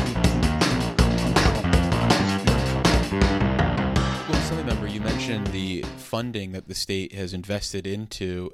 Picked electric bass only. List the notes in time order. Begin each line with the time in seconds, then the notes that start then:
0.15 A#1
0.43 D#2
0.71 A#1
0.99 A#1
1.36 G1
1.64 F2
1.92 A#1
2.20 G2
2.47 C2
2.84 A#1
3.12 G2
3.40 C2
3.59 A#1
3.77 C2
3.96 C2
4.33 D#2
4.71 C2
4.99 C2
5.09 C3
5.37 C3
5.46 G2
5.84 C3
6.21 A#2
6.42 C2
6.49 C3